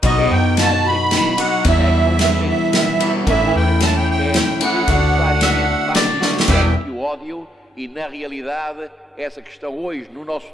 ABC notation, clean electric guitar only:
X:1
M:3/4
L:1/8
Q:1/4=112
K:Edor
V:1 name="Clean electric guitar"
[B,,F,B,^DF]4- [B,,F,B,DF] [B,,F,B,DF] | [E,,B,,E,G,B,E]4- [E,,B,,E,G,B,E] [E,,B,,E,G,B,E] | [A,,E,A,CE]4- [A,,E,A,CE] [A,,E,A,CE] | [D,A,DF]4- [D,A,DF] [D,A,DF] |
[E,,B,,E,G,B,G] z4 z |]